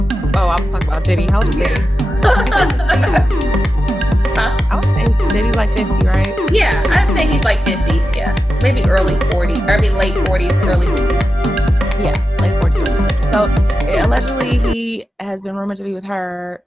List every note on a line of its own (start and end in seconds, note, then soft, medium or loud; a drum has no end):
0.00 14.73 G4 medium
0.00 14.73 D5 medium
0.00 7.53 A#5 medium
0.10 mid tom medium
0.10 open hi-hat medium
0.10 high woodblock medium
0.23 0.30 G1 medium
0.23 0.26 D3 medium
0.34 kick loud
0.34 cross-stick medium
0.47 0.72 F1 medium
0.58 0.61 G3 medium
0.58 finger snap medium
0.58 open hi-hat medium
0.71 0.78 G1 medium
0.81 0.84 D3 medium
0.81 finger snap loud
0.81 kick loud
0.94 cross-stick soft
1.05 1.13 G2 medium
1.05 open hi-hat medium
1.18 1.25 G1 medium
1.18 1.21 G3 medium
1.28 kick loud
1.41 1.48 G1 loud
1.41 1.44 D3 medium
1.41 high tom medium
1.41 high woodblock medium
1.52 1.61 F1 loud
1.52 open hi-hat loud
1.65 1.72 G1 loud
1.65 cross-stick medium
1.76 1.79 G3 medium
1.76 finger snap medium
1.76 kick loud
1.89 1.96 G1 medium
1.99 2.03 D3 medium
1.99 mid tom loud
1.99 open hi-hat medium
2.12 2.19 G1 medium
2.23 kick loud
2.23 cross-stick soft
2.36 2.61 F1 loud
2.36 2.39 G3 medium
2.47 finger snap medium
2.47 open hi-hat medium
2.59 2.67 G1 loud
2.59 2.62 D3 medium
2.59 high tom medium
2.70 finger snap medium
2.70 kick loud
2.70 high woodblock medium
2.94 3.02 G2 medium
2.94 2.97 G3 medium
2.94 cross-stick medium
2.94 open hi-hat medium
3.07 3.14 G1 medium
3.07 high tom medium
3.17 3.21 D3 medium
3.17 kick loud
3.30 3.37 G1 loud
3.30 high tom medium
3.41 3.50 F1 loud
3.41 open hi-hat loud
3.54 3.61 G1 loud
3.54 3.57 G3 medium
3.54 cross-stick soft
3.65 finger snap medium
3.65 kick loud
3.78 3.85 G1 medium
3.78 3.80 D3 medium
3.88 mid tom medium
3.88 open hi-hat loud
4.01 4.08 G1 medium
4.01 high woodblock medium
4.12 4.15 G3 medium
4.12 kick loud
4.25 4.50 F1 medium
4.25 cross-stick medium
4.35 4.39 D3 medium
4.35 finger snap medium
4.35 open hi-hat loud
4.49 4.56 G1 loud
4.59 finger snap loud
4.59 kick loud
4.72 4.75 G3 medium
4.83 4.91 G2 medium
4.83 cross-stick soft
4.83 open hi-hat medium
4.96 5.03 G1 medium
4.96 4.98 D3 medium
5.06 kick loud
5.19 5.26 G1 loud
5.19 high tom medium
5.30 5.39 F1 loud
5.30 5.33 G3 medium
5.30 open hi-hat medium
5.30 high woodblock medium
5.43 5.50 G1 loud
5.54 5.57 D3 medium
5.54 finger snap medium
5.54 kick loud
5.54 cross-stick medium
5.67 5.74 G1 medium
5.77 mid tom medium
5.77 open hi-hat loud
5.90 5.97 G1 medium
5.90 5.93 G3 medium
6.01 kick loud
6.14 6.21 G2 medium
6.14 6.17 D3 medium
6.14 cross-stick soft
6.24 finger snap medium
6.24 open hi-hat medium
6.37 high tom medium
6.48 6.51 G3 medium
6.48 finger snap medium
6.48 kick loud
6.61 high woodblock medium
6.72 6.80 F1 medium
6.72 6.75 D3 medium
6.72 open hi-hat medium
6.85 6.92 G1 medium
6.85 cross-stick medium
6.85 high tom medium
6.95 kick loud
7.08 7.15 G1 loud
7.08 7.11 G3 medium
7.08 high tom medium
7.19 7.28 F1 loud
7.19 cross-stick soft
7.19 open hi-hat medium
7.32 7.39 G1 loud
7.32 7.35 D3 medium
7.43 finger snap medium
7.43 kick loud
7.50 14.73 F5 medium
7.56 7.63 G1 medium
7.66 7.69 G3 medium
7.66 mid tom medium
7.66 open hi-hat medium
7.66 high woodblock medium
7.79 7.86 G1 medium
7.90 7.93 D3 medium
7.90 kick loud
7.90 cross-stick medium
8.03 8.28 F1 loud
8.14 finger snap medium
8.14 open hi-hat medium
8.26 8.33 G1 loud
8.26 8.29 G3 medium
8.37 finger snap medium
8.37 kick loud
8.50 8.53 D3 medium
8.50 cross-stick soft
8.61 8.69 G2 loud
8.61 open hi-hat medium
8.74 8.81 G1 medium
8.84 8.88 G3 medium
8.84 kick loud
8.97 9.04 G1 loud
8.97 high tom medium
8.97 high woodblock medium
9.08 9.17 F1 loud
9.08 9.11 D3 medium
9.08 open hi-hat medium
9.21 9.28 G1 loud
9.21 cross-stick medium
9.32 finger snap medium
9.32 kick medium
9.45 9.52 G1 medium
9.45 9.47 G3 medium
9.55 mid tom medium
9.55 open hi-hat medium
9.68 9.75 G1 medium
9.68 9.71 D3 medium
9.79 kick loud
9.79 cross-stick soft
9.92 10.17 F1 loud
10.02 10.06 G3 medium
10.02 finger snap medium
10.02 open hi-hat medium
10.15 10.22 G1 loud
10.15 high tom medium
10.26 10.29 D3 medium
10.26 finger snap medium
10.26 kick loud
10.26 high woodblock medium
10.50 10.58 G2 medium
10.50 cross-stick medium
10.50 open hi-hat medium
10.63 10.70 G1 medium
10.63 10.65 G3 medium
10.63 high tom medium
10.73 kick loud
10.86 10.93 G1 loud
10.86 10.89 D3 medium
10.86 high tom medium
10.97 11.06 F1 loud
10.97 open hi-hat medium
11.10 11.17 G1 loud
11.10 cross-stick soft
11.21 11.24 G3 medium
11.21 finger snap medium
11.21 kick loud
11.34 11.41 G1 medium
11.44 11.47 D3 medium
11.44 mid tom medium
11.44 open hi-hat medium
11.57 11.64 G1 medium
11.57 high woodblock medium
11.68 kick loud
11.81 12.06 F1 loud
11.81 11.84 G3 medium
11.81 cross-stick medium
11.91 finger snap medium
11.91 open hi-hat medium
12.04 12.12 G1 loud
12.04 12.07 D3 medium
12.15 finger snap medium
12.15 kick loud
12.39 12.47 G2 medium
12.39 12.42 G3 medium
12.39 cross-stick soft
12.39 open hi-hat medium
12.52 12.59 G1 medium
12.62 12.66 D3 medium
12.62 kick loud
12.75 12.82 G1 loud
12.75 high tom medium
12.86 12.95 F1 loud
12.86 open hi-hat medium
12.86 high woodblock medium
12.99 13.06 G1 loud
12.99 13.02 G3 medium
13.09 finger snap medium
13.09 kick loud
13.09 cross-stick medium
13.22 13.30 G1 medium
13.22 13.25 D3 medium
13.22 open hi-hat soft
13.33 mid tom medium
13.33 open hi-hat medium
13.46 13.53 G1 medium
13.57 13.60 G3 medium
13.57 kick loud
13.70 13.95 F1 loud
13.70 cross-stick soft
13.70 open hi-hat soft
13.80 13.84 D3 medium
13.80 finger snap medium
13.80 open hi-hat medium
13.93 14.00 D1 loud
13.93 high tom medium
14.04 kick loud
14.04 cross-stick medium
14.17 14.20 G3 medium
14.17 cross-stick medium
14.17 high woodblock medium
14.28 open hi-hat medium
14.41 14.43 D3 medium
14.41 cross-stick medium
14.41 high tom medium
14.51 14.54 G3 medium
14.51 kick loud
14.51 maracas soft
14.64 14.71 G1 loud
14.64 high tom medium
14.64 maracas soft